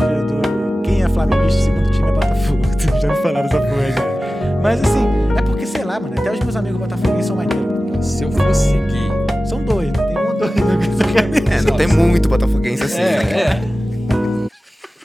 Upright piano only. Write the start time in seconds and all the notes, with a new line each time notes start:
0.00 D#5
1.32 C#5
2.03 C#5
2.21 F5
2.91 D#5
3.09 C#5
3.35 F5
3.53 D#5
3.98 C#5
4.86 G#4
5.30 A#4
6.18 B4
7.07 D#5
8.40 C#5
9.10 C#5
9.28 F5
9.98 D#5
10.16 C#5
10.61 G#4